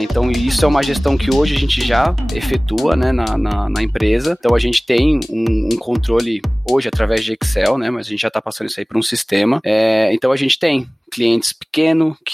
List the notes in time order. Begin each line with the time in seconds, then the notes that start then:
0.10 G1 G3, kick, sub drop, shekere
0.23 high tom, percussion blips, shekere
0.34 A3, open hi-hat, percussion blips, shekere
0.47 G1, high tom, shekere
0.58 G3, kick, shekere
0.72 G4, shekere
0.83 open hi-hat, high tom, claves, shekere
0.96 D2 G3, percussion blips, shekere
1.07 kick, shekere
1.21 A3, shekere
1.32 G1 G3, open hi-hat, shekere
1.45 G3, shekere
1.56 kick, shekere
1.69 G1, shekere
1.81 G4, open hi-hat, high tom, shekere
1.94 shekere
2.05 G1, kick
2.18 high tom, percussion blips, claves
2.29 open hi-hat, percussion blips
2.43 G1, high tom
2.54 kick
2.78 open hi-hat, high tom
2.91 D2, percussion blips
3.03 kick
3.27 G1, open hi-hat
3.51 kick, claves
3.65 G1
3.76 open hi-hat
4.00 kick
4.25 open hi-hat
4.49 kick
4.73 open hi-hat
4.98 kick
5.22 open hi-hat
5.47 kick
5.71 open hi-hat
5.95 kick
6.20 open hi-hat
6.44 kick
6.68 open hi-hat
6.93 kick
7.17 open hi-hat
7.42 kick
7.66 open hi-hat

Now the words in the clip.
Então, isso é uma gestão que hoje a gente já efetua, né, na, na, na empresa. Então, a gente tem um, um controle hoje através de Excel, né? Mas a gente já está passando isso aí para um sistema. É, então a gente tem clientes pequenos,